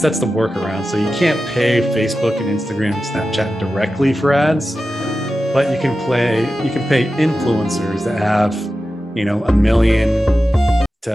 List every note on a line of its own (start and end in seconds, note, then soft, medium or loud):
0.00 1.01 F2 medium
0.00 1.04 F3 medium
0.00 1.02 G#3 medium
0.00 1.04 G#3 medium
0.00 1.03 C4 medium
0.00 1.02 D#4 medium
0.00 1.04 D#4 medium
0.00 1.04 G5 medium
0.00 1.05 G5 medium
0.54 0.64 G#4 medium
0.62 0.71 F4 medium
0.70 1.09 G#4 medium
1.04 3.12 A#2 medium
1.04 3.15 C#3 medium
1.04 3.13 A#3 medium
1.04 3.15 A#3 medium
1.04 3.15 C#4 medium
1.04 3.13 C#4 medium
1.04 1.61 D#5 loud
1.04 4.97 G#5 medium
1.09 3.14 F4 medium
1.09 3.15 G#4 medium
1.60 2.12 C#5 loud
2.13 2.40 C#5 loud
2.39 2.65 A#4 medium
2.65 2.77 A#4 medium
2.92 3.92 A4 medium
3.14 4.96 F#2 medium
3.14 4.99 A2 medium
3.14 7.34 F#3 medium
3.14 4.97 A3 medium
3.14 4.98 C#4 medium
3.14 4.99 E4 medium
3.19 4.99 E4 medium
3.19 5.00 G#5 medium
4.76 5.30 D#5 loud
4.99 7.35 C#3 medium
4.99 6.55 D#3 medium
4.99 6.55 A#3 medium
4.99 6.56 C#4 medium
4.99 9.44 D#4 medium
4.99 7.35 F5 medium
5.04 6.57 F4 medium
5.04 6.58 F#4 medium
5.28 5.82 C#5 loud
5.81 6.33 A#4 loud
6.34 6.61 G#4 loud
6.58 7.37 D#3 soft
6.58 7.38 A#3 soft
6.58 7.38 C#4 soft
6.58 7.14 F#4 medium
6.58 7.39 F#4 medium
6.58 7.39 F5 soft
7.12 7.66 G#4 medium
7.35 9.43 F2 medium
7.35 9.46 F3 medium
7.35 9.44 G#3 medium
7.35 9.46 G#3 medium
7.35 9.45 C4 medium
7.35 9.46 G4 medium
7.40 9.46 D#4 medium
7.40 9.47 G4 medium
7.65 8.17 F4 medium
9.48 9.73 A#1 loud
9.48 9.60 C#4 loud
9.48 9.60 G#4 medium
9.48 9.60 C5 loud
9.75 10.24 A#1 loud
9.75 10.50 C#5 loud
9.89 9.99 C#4 medium
9.89 9.99 G#4 medium
9.89 9.99 C5 medium
10.27 10.52 A#1 loud
10.27 10.39 C#4 medium
10.27 10.39 G#4 medium
10.27 10.39 C5 medium
10.54 10.67 C#2 loud
10.54 10.82 F5 loud
10.68 10.86 A#1 medium
10.80 10.86 C#4 medium
10.80 10.86 G#4 medium
10.80 10.86 C5 medium
10.80 10.86 D#5 loud